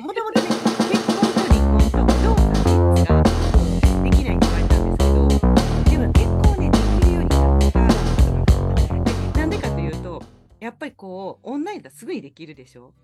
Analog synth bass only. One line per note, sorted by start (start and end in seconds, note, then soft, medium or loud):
1.50 1.88 C#2 loud
1.94 2.06 A#1 medium
2.08 2.33 B1 loud
2.37 2.62 G#1 medium
2.65 3.03 F2 medium
3.09 3.22 D#2 medium
3.25 3.50 E1 loud
3.53 3.79 F1 medium
3.83 4.20 F#1 loud
4.28 4.40 F1 medium
4.41 4.66 F#1 loud
4.70 4.95 F1 medium
4.99 5.37 C#2 medium
5.43 5.55 B1 medium
5.58 5.82 D#1 medium
5.86 6.11 E1 medium
6.15 6.53 F1 loud
6.58 6.71 F#1 medium
6.73 6.98 G#1 loud
7.02 7.27 F1 medium
7.30 7.68 C#2 medium
7.75 7.88 B1 medium
7.89 8.14 E1 medium
8.18 8.44 F1 medium
8.48 8.85 F#1 loud
8.90 9.03 F1 medium
9.05 9.31 F#1 medium
9.34 9.60 F1 medium
9.64 9.89 C#2 medium
9.93 10.18 B1 medium
10.21 10.46 E1 medium
10.50 10.76 F1 medium